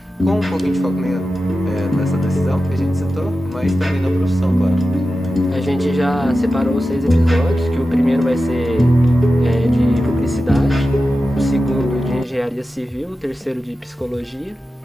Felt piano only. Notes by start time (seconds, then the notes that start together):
0.20 F#2
0.63 A4
1.05 C#4
1.49 E4
1.92 C#3
2.36 A4
2.78 C#4
3.22 E4
3.62 F#2
4.06 A4
4.50 B3
4.93 D4
5.35 F#2
5.79 A4
6.21 B3
6.64 D4
7.08 E2
7.49 G#4
7.91 B3
8.34 E4
8.78 B2
9.22 G#4
9.64 B3
10.08 E4
10.49 C#2
10.93 G#4
11.37 C#4
11.80 F#4